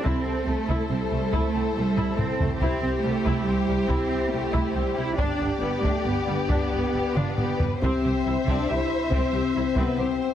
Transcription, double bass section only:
X:1
M:3/4
L:1/8
Q:1/4=140
K:C
V:1 name="Double bass section" clef=bass
C,, C,, C,, C,, C,, C,, | C,, C,, C,, C,, C,, C,, | C,, C,, C,, C,, C,, C,, | C,, C,, C,, C,, C,, C,, |
G,,, G,,, G,,, G,,, G,,, G,,, | G,,, G,,, G,,, G,,, G,,, G,,, | C,, C,, C,, C,, C,, z | C,, C,, C,, C,, C,, z |]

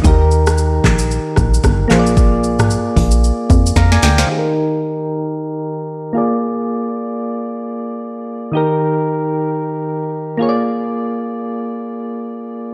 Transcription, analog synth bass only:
X:1
M:4/4
L:1/16
Q:"Swing 16ths" 1/4=113
K:Eb
V:1 name="Analog synth bass" clef=bass
E,,6 B,,,3 z B,,,2 G,,,2 B,,,2- | B,,,6 B,,,3 z F,,2 F,,2 D,,2 | z16 | z16 |
z16 | z16 |]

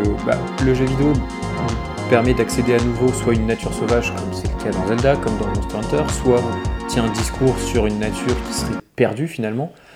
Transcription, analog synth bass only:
X:1
M:4/4
L:1/16
Q:"Swing 16ths" 1/4=109
K:Abmix
V:1 name="Analog synth bass" clef=bass
A,,, z C,, z2 A,,, A,,,3 z A,,, E,,3 A,, z | A,,, z C,, z2 A,,, A,,,3 z A,,, z2 G,,3 | G,,, z B,,, z2 G,,, G,,,3 z G,,, D,,3 G,, z | G,,, z B,,, z2 G,,, G,,,3 z G,,, z3 D,, z |]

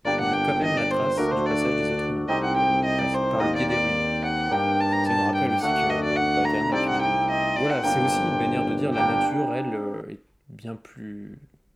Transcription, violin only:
X:1
M:2/4
L:1/16
Q:1/4=108
K:Gm
V:1 name="Violin"
d ^f g2 e d c2 | B c d4 z2 | e ^f g2 e d c2 | e d d4 ^f2 |
g2 a b a2 g g | ^f2 e d f2 b2 | d ^f g2 e2 d f | g6 z2 |
g2 z6 |]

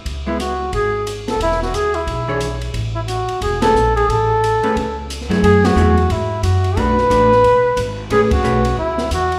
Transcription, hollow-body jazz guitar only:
X:1
M:4/4
L:1/8
Q:"Swing" 1/4=179
K:A
V:1 name="Hollow-body jazz guitar"
z [G,B,E] z6 | z4 z [E,DGc] z2 | z4 z [A,CGB] z2 | z3 [A,CGB] z3 [F,A,EG]- |
[F,A,EG]2 [F,A,EG] z4 z | [A,DF] z [A,DF] z4 z | [A,CGB] z [A,CGB] z4 z |]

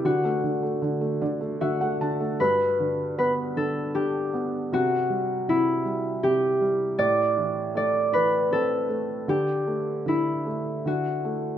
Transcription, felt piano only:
X:1
M:3/4
L:1/16
Q:1/4=78
K:G
V:1 name="Felt piano"
z6 d2 e f a2 | z12 | z12 | z12 |
z12 |]
V:2 name="Felt piano" clef=bass
D, A, D, A, D, A, D, A, D, A, D, A, | G,,2 D,2 B,2 D,2 D2 B,2 | C,2 G,2 C,2 G,2 C,2 G,2 | A,,2 E,2 A,2 E,2 C2 A,2 |
D,2 A,2 D,2 A,2 D,2 A,2 |]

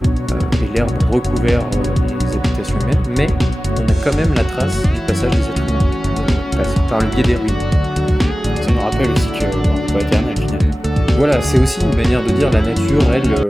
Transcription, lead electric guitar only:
X:1
M:4/4
L:1/8
Q:1/4=125
K:F#m
V:1 name="Lead electric guitar"
z8 | z8 | z2 F2 E2 C C- | C4- C E2 F- |
F2 G2 F2 E D- | D3 z2 A2 G- | G2 F2 E2 C C |]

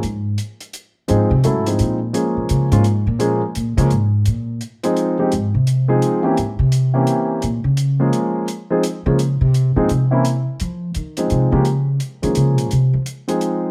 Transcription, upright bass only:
X:1
M:3/4
L:1/8
Q:"Swing" 1/4=170
K:Fm
V:1 name="Upright bass" clef=bass
A,,2 z4 | A,, C, z2 B,,2 | z B,, D, A,,2 B,,- | B,, z B,, D, A,,2 |
B,,2 z4 | A,, C,3 z2 | A,, C,3 z2 | B,, D,3 z2 |
z3 D,2 C,- | C, B,, C,3 z | F,2 E,2 C, D,- | D,2 z E, D, B,, |
C, F, z4 |]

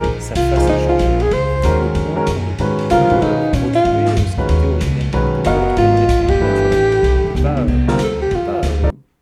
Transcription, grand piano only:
X:1
M:4/4
L:1/8
Q:"Swing" 1/4=189
K:Abdor
V:1 name="Grand piano"
z3 [F,B,EA=c]3 z2 | z2 [E,A,DGB]3 [E,A,DGB] z2 | [E,A,DGc]2 [=D,=G,=CFB] [E,A,_D_G_c]2 z3 | z3 [E,A,DGc]3 z2 |
[E,A,DGc]2 [G,CBef]3 z3 | [=E,=A,=D=G=B]4- [E,A,DGB] z3 | [K:Cm] z [D,G,CFB] z4 z [F,B,E=Ad] |]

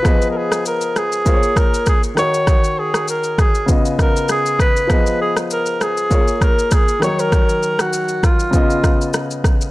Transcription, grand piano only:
X:1
M:4/4
L:1/8
Q:"Swing 16ths" 1/4=99
K:Ebm
V:1 name="Grand piano"
[F,CAe]4 [B,FA=cd]3 [E,EGd]- | [E,EGd]4 [D,CFe]4 | [F,CAe]4 [B,FAd]3 [E,G,Ed]- | [E,G,Ed]4 [D,CFe]4 |]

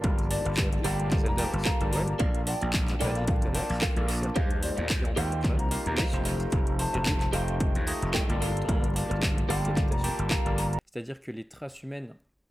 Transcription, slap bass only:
X:1
M:4/4
L:1/16
Q:"Swing 16ths" 1/4=111
K:Gm
V:1 name="Slap bass" clef=bass
G,,,2 z G,,,2 z G,,,3 F,,, z G,,, z G,,,2 z | B,,,2 z B,,,2 z B,,,3 F,,, z B,,, z B,,,2 z | E,,2 z E,,2 z E,,3 C,, z E,, z F,,,2 z | F,,,2 z F,,,2 z F,,,3 E,, z F,,, z G,,,2 z |
G,,,2 z G,,,2 z G,,,3 F,,, z G,,, z G,,,2 z |]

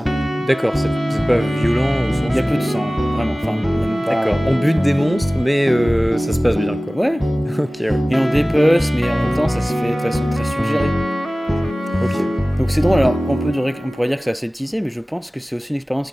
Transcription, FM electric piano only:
X:1
M:4/4
L:1/16
Q:"Swing 16ths" 1/4=67
K:F#m
V:1 name="FM electric piano"
[D,A,CF] z2 [D,A,CF]3 [D,A,CF] z2 [D,A,B,F] z [D,A,B,F]2 [D,A,B,F] z2 | [F,A,EG] z2 [F,A,EG]3 [F,A,EG] z2 [E,G,DF] z [E,G,DF]2 [E,G,DF] z2 | [D,A,CF] z2 [D,A,CF]3 [D,A,CF] z2 [D,A,B,F] z [D,A,B,F]2 [D,A,B,F] z2 | [F,A,EG] z2 [F,A,EG]3 [F,A,EG] z2 [E,G,DF] [E,G,DF]2 z4 |]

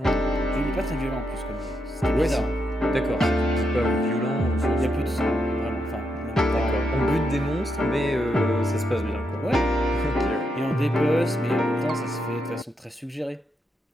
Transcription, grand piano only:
X:1
M:4/4
L:1/16
Q:"Swing 16ths" 1/4=76
K:Dphr
V:1 name="Grand piano"
[G,CDEA]6 z4 [G,CDEA]3 z [G,CDEA]2 | [A,CDFA]2 z [A,CDFA]3 z [A,CDFG]2 z [A,CD=EFA]4- [A,CDEFA] z | [G,B,D=EA]2 z [G,B,DEGA]3 z [G,B,DEA]2 z [G,B,DEA]4- [G,B,DEA] z | [G,CDFB]2 z [G,CDFG]3 z [G,CDFA]2 z [G,CDFAB]4- [G,CDFAB] z |]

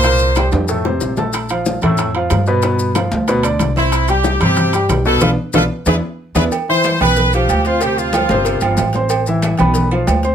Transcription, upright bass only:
X:1
M:4/4
L:1/8
Q:1/4=185
K:C
V:1 name="Upright bass" clef=bass
C,,3 F,,3 _B,,,2- | _B,,,3 F,,3 G,,2- | G,,3 D,,3 C,,2- | C,,3 G,,3 B,,,2 |
B,,, z B,,, z E,, z2 E,, | z3 B,,,3 D,,2- | D,,3 G,,,2 G,,, A,,,2- | A,,,3 B,,,3 D,,2 |]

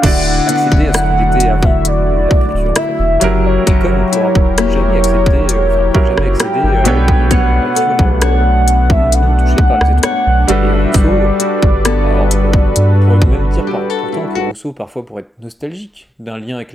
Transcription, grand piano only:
X:1
M:4/4
L:1/8
Q:1/4=66
K:D
V:1 name="Grand piano"
[D,DEFd]6- [D,DEFd] [F,CEG^A]- | [F,CEG^A]4- [F,CEGA] [F,CEGA]2 [B,,B,D=Ac]- | [B,,B,DAc]6- [B,,B,DAc] [G,DFAB]- | [G,DFAB]6- [G,DFAB] z |]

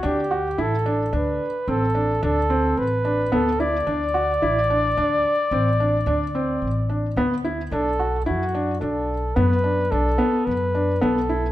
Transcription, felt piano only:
X:1
M:7/4
L:1/8
Q:1/4=109
K:Dmix
V:1 name="Felt piano"
D F E D D2 C D D C2 D B, E | D F E D D2 C D D C2 D B, E | D F E D D2 B, D D B,2 D B, E |]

